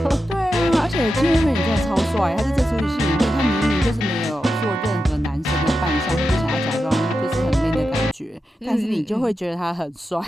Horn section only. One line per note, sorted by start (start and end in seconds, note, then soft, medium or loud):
2.99 3.69 C4 medium
2.99 3.70 D4 medium
2.99 3.70 F#4 medium
4.43 5.01 C4 medium
4.43 5.01 D4 medium
4.43 5.02 F#4 medium
5.46 6.16 C4 medium
5.46 6.17 D4 medium
5.46 6.17 F#4 loud
6.90 7.48 C4 medium
6.90 7.49 D4 medium
6.90 7.49 F#4 medium
7.94 8.11 A3 medium
7.94 8.11 C#4 medium
7.94 8.11 G4 medium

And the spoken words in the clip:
对啊，而且金瑞亨也真的超帅，他在这出戏里面，他明明就是没有做任何男生的扮相，或者想要假装就是很 man 的感觉，但是你就会觉得他很帅。